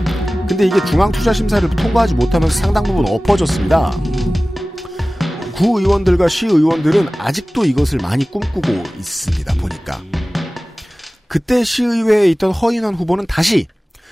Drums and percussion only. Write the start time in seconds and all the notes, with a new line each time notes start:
0.06 snare, closed hi-hat
0.19 muted conga
0.28 cross-stick, closed hi-hat, high conga
0.49 closed hi-hat
0.62 closed hi-hat, high conga
0.71 closed hi-hat
0.75 closed hi-hat
0.78 closed hi-hat
0.83 muted conga, low conga
0.92 kick, closed hi-hat, high conga
1.14 cross-stick, closed hi-hat
1.26 muted conga, high conga
1.35 closed hi-hat
1.56 kick, cross-stick, open hi-hat, muted conga, high conga
1.78 snare, closed hi-hat
1.99 cross-stick, closed hi-hat, high conga, low conga
2.21 closed hi-hat
2.33 closed hi-hat, high conga
2.42 kick, closed hi-hat
2.47 closed hi-hat
2.49 closed hi-hat
2.54 muted conga
2.64 kick, closed hi-hat, high conga
2.85 cross-stick, closed hi-hat
2.97 muted conga, high conga
3.06 closed hi-hat
3.28 kick, cross-stick, snare, open hi-hat, muted conga, high conga
3.49 snare, closed hi-hat
3.62 muted conga
3.70 cross-stick, closed hi-hat, high conga
3.92 closed hi-hat
4.05 closed hi-hat, high conga
4.14 closed hi-hat
4.18 closed hi-hat
4.21 closed hi-hat
4.26 muted conga, low conga
4.35 kick, closed hi-hat
4.56 cross-stick, closed hi-hat
4.78 closed hi-hat
4.99 kick, cross-stick, closed hi-hat
5.21 snare, closed hi-hat
5.42 cross-stick, closed hi-hat
5.64 closed hi-hat
5.76 closed hi-hat
5.85 kick, closed hi-hat
5.89 closed hi-hat
5.92 closed hi-hat
6.06 kick, closed hi-hat
6.28 cross-stick, closed hi-hat
6.49 closed hi-hat
6.71 cross-stick, snare, closed hi-hat
6.92 snare, closed hi-hat
7.14 cross-stick, closed hi-hat
7.35 closed hi-hat
7.48 closed hi-hat
7.56 closed hi-hat
7.61 closed hi-hat
7.64 closed hi-hat
7.78 kick, closed hi-hat
7.99 cross-stick, closed hi-hat
8.21 closed hi-hat
8.42 kick, cross-stick, closed hi-hat
8.63 snare, closed hi-hat
8.85 cross-stick, closed hi-hat
9.06 closed hi-hat
9.19 closed hi-hat
9.28 kick, closed hi-hat
9.32 closed hi-hat
9.35 closed hi-hat
9.49 kick, closed hi-hat
9.71 cross-stick, closed hi-hat
9.92 closed hi-hat
10.14 kick, cross-stick, snare, closed hi-hat
10.35 snare, closed hi-hat
10.56 cross-stick, closed hi-hat
10.78 closed hi-hat
10.91 closed hi-hat
10.99 closed hi-hat
11.04 closed hi-hat
11.06 closed hi-hat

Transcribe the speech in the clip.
근데 이게 중앙투자심사를 통과하지 못하면서 상당 부분 엎어졌습니다. 구 의원들과 시 의원들은 아직도 이것을 많이 꿈꾸고 있습니다. 보니까. 음. 그때 시의회에 있던 허인원 후보는 다시